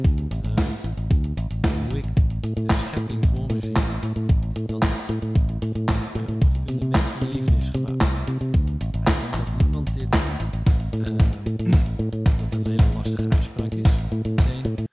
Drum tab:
HH |xxxxxxxxxxxxxxxx|xxxxxxxxxxxxxxxx|xxxxxxxxxxxxxxxx|xxxxxxxxxxxxxxxx|
CP |----------------|----x-------x---|----x-------x---|----x-------x---|
SD |----o-------o---|----o-------o---|----o-------o---|----o-------o---|
BD |o---o---o---o---|o---o---o---o---|o---o---o---o---|o---o---o---o---|

HH |xxxxxxxxxxxxxxxx|xxxxxxxxxxxxxxxx|xxxxxxxxxxxxxxxx|
CP |----x-x-----x---|----------------|----------------|
SD |----o-------o---|o---o---o---o---|o---o---o---o---|
BD |o---o---o---o---|o---o---o---o---|o---o---o---o---|